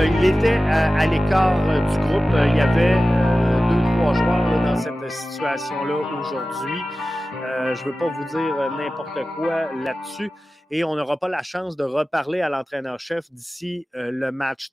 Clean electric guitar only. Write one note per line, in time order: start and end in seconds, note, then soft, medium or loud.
0.00 1.04 G#3 soft
0.14 1.67 A#4 soft
0.44 1.97 D#4 soft
0.74 1.36 C4 soft
1.05 2.29 G#3 soft
1.37 2.30 C4 soft
1.68 2.30 A#4 soft
1.98 2.30 D#4 soft
2.30 3.85 A#2 soft
2.61 4.13 A#4 soft
2.92 4.44 D4 soft
3.23 3.83 A#3 soft
3.53 4.78 F3 soft
3.84 4.77 A#3 soft
4.15 4.77 A#4 soft
4.45 4.81 D4 soft
4.78 7.01 C3 soft
5.09 6.66 G4 soft
5.39 6.98 D4 soft
5.70 6.34 G3 soft
6.03 7.66 D#3 soft
6.35 8.01 G3 soft
6.67 7.64 G4 soft
6.98 7.98 D4 soft
7.32 9.06 C3 soft
7.65 9.42 G4 soft
8.00 9.80 D4 soft
8.34 9.05 G3 soft
8.71 10.19 D#3 soft
9.07 10.19 G3 soft
9.43 10.19 G4 soft
9.81 10.19 D4 soft